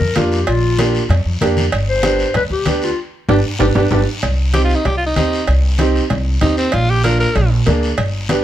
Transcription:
Already playing: clarinet A#4
0.00 upright bass F2, high conga
0.16 upright bass F2, upright piano A#3 D4 F4, clarinet G4, cowbell, high conga, short guiro
0.32 short guiro
0.47 upright bass A#1, clarinet F4, cowbell, high conga, long guiro
0.79 upright piano A#3 D4 G4, cowbell, high conga, short guiro
0.95 short guiro
1.09 upright bass F2, cowbell, high conga, low conga, long guiro
1.25 upright bass F2
1.41 upright bass F2, upright piano A#3 D4 G4, cowbell, high conga, short guiro
1.57 high conga, short guiro
1.72 upright bass G1, cowbell, high conga, long guiro
1.89 clarinet C5
2.03 upright piano B3 D4 G4, cowbell, high conga, short guiro
2.19 short guiro
2.34 upright bass D2, clarinet B4, cowbell, high conga, low conga, long guiro
2.50 upright bass D2, clarinet G4
2.65 upright bass D2, upright piano B3 D4 G4, cowbell, high conga, short guiro
2.82 clarinet F4, short guiro
3.29 upright bass G1, upright piano B3 D4 G4, clarinet G4, low conga, high timbale, long guiro
3.59 upright bass G1, upright piano B3 D4 G4, clarinet G4, low conga, high timbale, long guiro
3.75 upright bass G1, upright piano B3 D4 G4, clarinet G4, low conga, high timbale, long guiro
3.91 upright bass G1, upright piano B3 D4 G4, clarinet G4, low conga, high timbale, long guiro
4.23 upright bass C2, cowbell, high conga, low conga, long guiro
4.54 upright piano C4 D#4 G4, alto saxophone G4, cowbell, high conga, short guiro
4.64 alto saxophone F4
4.70 short guiro
4.75 alto saxophone D#4
4.85 upright bass C2, alto saxophone G4, cowbell, high conga, low conga, long guiro
4.97 alto saxophone F4
5.06 alto saxophone D#4
5.16 upright bass D#2, upright piano C4 D#4 G4, alto saxophone D#4, cowbell, high conga, short guiro
5.33 short guiro
5.47 upright bass C2, cowbell, high conga, long guiro
5.79 upright piano C4 D#4 G4, cowbell, high conga, short guiro
5.95 short guiro
6.10 upright bass C2, cowbell, high conga, low conga, long guiro
6.41 upright bass D#2, upright piano C4 D#4 G4, alto saxophone D#4, cowbell, high conga, low conga, short guiro
6.57 alto saxophone C4, short guiro
6.72 upright bass A#1, alto saxophone F4, cowbell, high conga, long guiro
6.90 alto saxophone G4
7.04 upright piano A#3 D4 F4, alto saxophone A#4, cowbell, high conga, short guiro
7.20 alto saxophone A#4, short guiro
7.36 upright bass A#1, cowbell, high conga, low conga, long guiro
7.66 upright bass D2, upright piano A#3 D4 G#4, cowbell, high conga, low conga, short guiro
7.83 short guiro
7.98 upright bass G1, cowbell, high conga, low conga, long guiro
8.29 upright piano B3 D4 G4, cowbell, high conga, short guiro

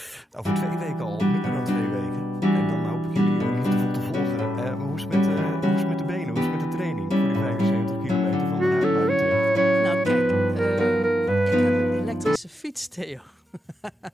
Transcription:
0.45 nylon-string guitar E3 G3 D4 F#4
1.20 nylon-string guitar G3 D4 F#4
1.44 nylon-string guitar B2
1.68 nylon-string guitar G3 D4 F#4
2.42 nylon-string guitar E3 G3 D4 F#4
3.16 nylon-string guitar G3 D4 F#4
3.40 nylon-string guitar B2
3.64 nylon-string guitar G3 D4 F#4
4.14 nylon-string guitar G3 C#4 F#4
4.39 nylon-string guitar A2
5.12 nylon-string guitar G3 C#4 F#4
5.37 nylon-string guitar E3
5.62 nylon-string guitar G3 C#4 F#4
6.36 nylon-string guitar E3 B3 D4 G4
7.10 nylon-string guitar G3 C#4 E4
7.35 nylon-string guitar A2
7.59 nylon-string guitar G3 C#4 E4
8.09 nylon-string guitar F#3 C#4 E4
8.33 nylon-string guitar D3
8.60 clarinet F#4
8.81 nylon-string guitar F#3 C#4 E4, clarinet A4
9.09 clarinet C#5
9.31 nylon-string guitar A2
9.55 nylon-string guitar F#3 C#4 E4, clarinet C#5
10.05 nylon-string guitar F3 B3 D#4, clarinet B4
10.29 nylon-string guitar G2
10.56 clarinet A#4
10.77 nylon-string guitar F3 B3 D#4, clarinet A#4
11.04 clarinet A#4
11.27 nylon-string guitar G2, clarinet B4
11.52 nylon-string guitar F3 B3 D#4
12.25 nylon-string guitar C3 E3 A3 D4, clarinet A4

